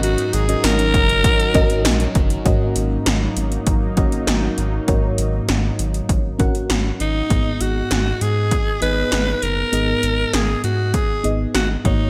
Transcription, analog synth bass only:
\new Staff \with { instrumentName = "Analog synth bass" } { \clef bass \time 4/4 \key gis \minor \tempo 4 = 99 gis,,8 gis,,8 gis,,8 fis,,8. r16 gis,,8 ais,,8 fis,,8 | gis,,8 gis,,8 gis,,8 gis,,8 gis,,8 gis,,8 gis,,8 gis,,8 | gis,,8 gis,,8 gis,,8 gis,,8 gis,,8 gis,,8 gis,,8 gis,,8 | gis,,8 gis,,8 gis,,8 gis,8. r16 gis,,8 gis,,8 fis,,8 |
gis,,8 gis,,8 gis,,8 gis,8. r16 gis,,8 gis,,8 gis,,8 | }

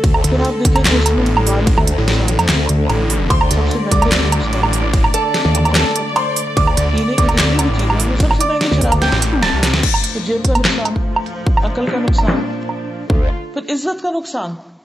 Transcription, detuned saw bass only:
\new Staff \with { instrumentName = "Detuned saw bass" } { \clef bass \time 4/4 \key d \minor \tempo 4 = 147 r8 d,8 r8 d,8. d,8 a,,4~ a,,16~ | a,,16 r8 a,,8 a,,8 f,16 r4 a,,4 | r8 d,8 r8 d,8. d,8 a,,4~ a,,16~ | a,,16 r2. r8. |
r8 d,8 r8 d,8. d,8 a,,4~ a,,16~ | a,,16 r2 a,,4 c,8 d,16 | r1 | r1 |
r1 | }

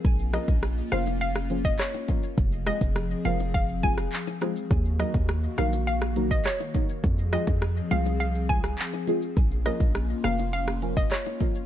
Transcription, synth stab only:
\new Staff \with { instrumentName = "Synth stab" } { \time 4/4 \key bes \minor \tempo 4 = 103 r8 <f bes des' f' bes'>8 r8 <f bes des' f' c''>8 r8 <f bes des' f' aes'>8 r8 <f bes des' f' bes'>8 | r8 <f aes c' f' aes'>8 r8 <f aes c' f' bes'>8 r8 <f aes c' f' aes'>8 r8 <f aes c' f' aes'>8 | r8 <ges bes ees' ges' bes'>8 r8 <ges bes ees' ges' bes'>8 r8 <ges bes ees' ges' bes'>8 r8 <ges bes ees' ges' bes'>8 | r8 <f aes c' f' aes'>8 r8 <f aes c' f' aes'>8 r8 <f aes c' f' aes'>8 r8 <f aes c' f' aes'>8 |
r8 <f bes des' f' bes'>8 r8 <f bes des' f' bes'>8 r8 <f bes des' f' bes'>8 r8 <f bes des' f' bes'>8 | }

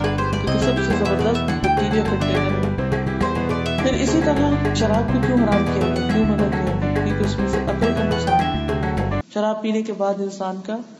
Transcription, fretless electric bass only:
\new Staff \with { instrumentName = "Fretless electric bass" } { \clef bass \time 4/4 \key g \major \tempo 4 = 208 g,,4. c,4. e,4~ | e,4. d,4. g,,4~ | g,,4. c,4. e,4~ | e,4. d,4. g,,4~ |
g,,4. c,4. e,4~ | e,4. d,4. g,,4~ | g,,4. c,4. e,4~ | e,4. d,4. g,,4 | }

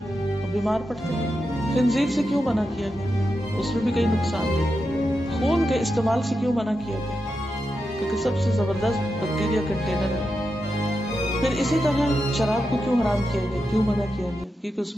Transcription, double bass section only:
\new Staff \with { instrumentName = "Double bass section" } { \clef bass \time 2/4 \key f \minor \tempo 4 = 125 g,,4. r8 | ees,4 des,4 | c,4 c,4 | \key aes \major g,,4 aes,,4 |
f,,4 ees,4 | f,,4 ees,4 | aes,,4. r8 | aes,,4 des,4 |
ees,4 g,,4 | aes,,4 ees,4 | c,4 aes,,4 | \key f \minor aes,,4 bes,,4 |
c,4 des,4 | c,4 bes,,4 | c,4. r8 | }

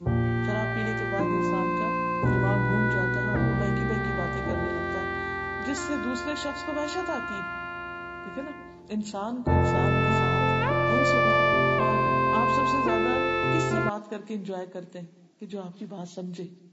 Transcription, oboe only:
\new Staff \with { instrumentName = "Oboe" } { \time 4/4 \key f \major \tempo 4 = 52 g'4 c''4 b'4 g'4 | g'4 f'2~ f'8 r8 | a'4 d''4 c''4 a'8. f'16 | }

